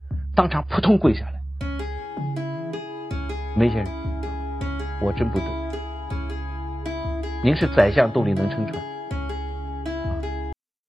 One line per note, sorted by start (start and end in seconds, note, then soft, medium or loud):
0.11 1.01 C#2 loud
1.04 1.58 C#2 loud
1.61 1.97 C#2 loud
1.61 10.53 C#3 medium
1.61 7.57 C#4 medium
1.61 1.78 C#4 loud
1.61 4.58 E4 medium
1.61 4.58 G#4 loud
1.79 2.32 G#4 medium
2.17 2.56 C#3 loud
2.36 2.71 E4 medium
2.54 2.72 E3 loud
2.73 3.08 G#4 medium
3.11 4.01 C#2 loud
3.11 3.28 C#4 loud
3.29 3.82 G#4 medium
3.85 4.21 E4 medium
4.04 4.58 C#2 loud
4.23 4.58 G#4 medium
4.60 5.15 C#2 loud
4.60 4.78 C#4 loud
4.60 10.53 E4 medium
4.60 10.53 G#4 loud
4.79 5.32 G#4 medium
5.17 6.07 C#2 loud
5.36 5.71 E4 medium
5.73 6.08 G#4 medium
6.10 7.01 C#2 loud
6.10 6.28 C#4 medium
6.30 6.82 G#4 medium
6.86 7.21 E4 medium
7.04 7.58 C#2 loud
7.23 7.58 G#4 medium
7.60 7.97 C#2 loud
7.60 10.53 C#4 medium
7.60 7.78 C#4 loud
7.79 8.32 G#4 medium
8.17 8.56 C#3 loud
8.36 8.71 E4 medium
8.55 8.72 E3 loud
8.73 9.09 G#4 medium
9.11 10.01 C#2 loud
9.11 9.28 C#4 loud
9.29 9.82 G#4 medium
9.86 10.21 E4 medium
10.04 10.53 C#2 loud
10.23 10.53 G#4 medium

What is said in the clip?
当场扑通跪下来。梅先生，我真不对，您是宰相肚里能撑船啊，